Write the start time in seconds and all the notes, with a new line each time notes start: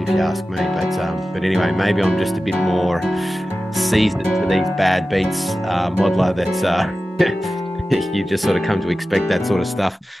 Already playing: A2
0.07 G3 C#4 F#4
0.56 D3 F#3 C#4 E4
0.81 F#3 C#4 E4
1.55 A2 F#3 C#4 E4
2.03 F#3 C#4 E4
2.52 D3 F#3 C#4 E4
3.02 F#3 C#4 E4
3.50 A2
3.75 F#3 C#4 E4
4.24 F#3 C#4 E4
4.50 D3
5.23 F#3 C#4 E4
5.47 A2
5.97 F#3 C#4 E4
6.45 F#3 C4 E4 A4
7.19 D#4 G4 A4
7.43 F3
7.92 D#4 G4 A4
8.43 E3 A3 D4 G4
9.15 A3 D4 G4
9.40 B2